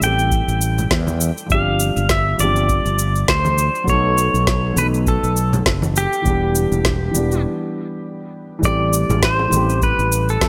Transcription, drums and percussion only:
0.01 high conga, cabasa
0.19 cabasa
0.31 kick, cabasa
0.48 cabasa
0.61 cabasa
0.78 low conga, cabasa
0.91 kick, snare, cabasa
1.07 high conga, cabasa
1.21 cabasa
1.38 cabasa
1.50 kick, cabasa
1.80 cabasa
1.97 cabasa
2.09 kick, snare, cabasa
2.39 high conga, cabasa
2.56 cabasa
2.69 kick, cabasa
2.86 cabasa
2.99 cabasa
3.16 cabasa
3.28 kick, snare, cabasa
3.45 high conga, cabasa
3.58 cabasa
3.75 cabasa
3.88 kick, cabasa
4.18 cabasa
4.35 cabasa
4.47 kick, snare, cabasa
4.76 high conga, cabasa
4.94 cabasa
5.07 kick, cabasa
5.24 cabasa
5.36 cabasa
5.53 low conga, cabasa
5.66 kick, snare, cabasa
5.82 high conga, cabasa
5.96 cabasa
6.13 cabasa
6.25 kick, cabasa
6.55 cabasa
6.72 cabasa
6.85 kick, snare, cabasa
7.14 high conga, cabasa
7.32 cabasa
8.63 kick, cabasa
8.93 cabasa
9.10 high bongo, low conga, cabasa
9.23 kick, snare, cabasa
9.39 high bongo
9.51 high conga, cabasa
9.69 cabasa
9.82 kick, cabasa
9.99 cabasa
10.12 cabasa
10.29 cabasa
10.41 kick, snare, cabasa

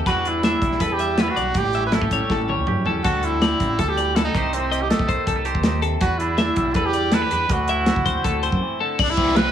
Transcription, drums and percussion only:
0.06 kick, closed hi-hat
0.25 closed hi-hat
0.43 snare, closed hi-hat
0.62 kick, closed hi-hat
0.72 snare
0.80 kick, closed hi-hat
0.99 closed hi-hat
1.18 snare, closed hi-hat
1.37 closed hi-hat
1.54 kick, closed hi-hat
1.64 snare
1.73 closed hi-hat
1.92 snare, closed hi-hat
2.02 kick
2.11 kick, closed hi-hat
2.30 kick, snare
2.49 high tom
2.67 mid tom
2.86 floor tom
3.04 kick, closed hi-hat, splash
3.23 closed hi-hat
3.42 snare, closed hi-hat
3.60 kick, closed hi-hat
3.79 kick, closed hi-hat
3.98 closed hi-hat
4.16 snare, closed hi-hat
4.35 kick, closed hi-hat
4.53 closed hi-hat
4.72 closed hi-hat
4.90 snare, closed hi-hat
4.99 kick, snare
5.09 kick, closed hi-hat
5.27 kick, closed hi-hat
5.45 closed hi-hat
5.55 kick
5.63 snare, closed hi-hat
5.82 closed hi-hat
6.01 kick, closed hi-hat
6.20 closed hi-hat
6.38 snare, closed hi-hat
6.56 kick, closed hi-hat
6.74 kick, closed hi-hat
6.93 closed hi-hat
7.12 snare, closed hi-hat
7.31 closed hi-hat
7.49 kick, closed hi-hat
7.68 closed hi-hat
7.86 snare, closed hi-hat
7.96 kick
8.06 kick, closed hi-hat
8.24 kick, closed hi-hat
8.43 closed hi-hat
8.52 kick
8.99 kick, crash
9.17 kick, ride
9.28 snare
9.36 snare, ride

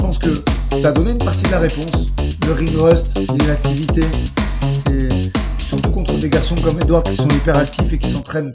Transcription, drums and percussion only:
0.12 cabasa
0.23 open hi-hat, cabasa
0.35 closed hi-hat, cabasa
0.47 kick, snare, closed hi-hat, cabasa
0.71 open hi-hat, cabasa
0.84 closed hi-hat, cabasa
0.96 kick, closed hi-hat, cabasa
1.09 cabasa
1.20 open hi-hat, cabasa
1.33 closed hi-hat, cabasa
1.44 kick, snare, closed hi-hat, cabasa
1.69 open hi-hat, cabasa
1.82 closed hi-hat, cabasa
1.88 closed hi-hat
1.93 kick, closed hi-hat, cabasa
2.07 cabasa
2.18 open hi-hat, cabasa
2.31 closed hi-hat, cabasa
2.42 kick, snare, closed hi-hat, cabasa
2.67 open hi-hat, cabasa
2.80 closed hi-hat, cabasa
2.91 kick, closed hi-hat, cabasa
3.05 cabasa
3.15 open hi-hat, cabasa
3.28 closed hi-hat, cabasa
3.40 kick, snare, closed hi-hat, cabasa
3.64 open hi-hat, cabasa
3.77 closed hi-hat, cabasa
3.83 closed hi-hat
3.88 kick, closed hi-hat, cabasa
4.02 snare, cabasa
4.13 open hi-hat, cabasa
4.26 closed hi-hat, cabasa
4.37 kick, snare, closed hi-hat, cabasa
4.51 cabasa
4.62 open hi-hat, cabasa
4.75 closed hi-hat, cabasa
4.86 kick, closed hi-hat, cabasa
5.00 cabasa
5.10 open hi-hat, cabasa
5.23 closed hi-hat, cabasa
5.35 kick, snare, closed hi-hat, cabasa
5.59 open hi-hat, cabasa
5.72 closed hi-hat, cabasa
5.78 closed hi-hat
5.84 kick, closed hi-hat, cabasa
5.97 cabasa
6.08 open hi-hat, cabasa
6.21 closed hi-hat, cabasa
6.32 kick, snare, closed hi-hat, cabasa
6.57 open hi-hat, cabasa
6.70 closed hi-hat, cabasa
6.81 kick, closed hi-hat, cabasa
6.95 cabasa
7.05 open hi-hat, cabasa
7.18 closed hi-hat, cabasa
7.30 kick, snare, closed hi-hat, cabasa
7.54 open hi-hat, cabasa
7.67 closed hi-hat, cabasa
7.73 closed hi-hat
7.79 kick, closed hi-hat, cabasa
7.92 cabasa
8.03 open hi-hat, cabasa
8.16 closed hi-hat, cabasa

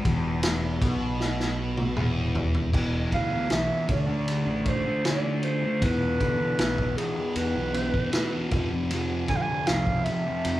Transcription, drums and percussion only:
0.05 kick, ride
0.43 snare, ride
0.82 kick, ride
1.20 snare
1.40 snare
1.77 high tom
1.97 mid tom
2.35 floor tom
2.54 floor tom
2.73 kick, crash
3.12 kick, ride
3.50 snare, ride
3.89 kick, ride
4.28 ride
4.66 kick, ride
5.05 snare, ride
5.43 ride
5.82 kick, ride
6.20 kick, ride
6.59 snare, ride
6.78 kick
6.98 ride
7.36 ride
7.74 ride
7.94 kick
8.13 snare, ride
8.51 kick, ride
8.91 ride
9.28 kick, snare, ride
9.67 snare, ride
9.87 kick
10.06 ride
10.45 ride

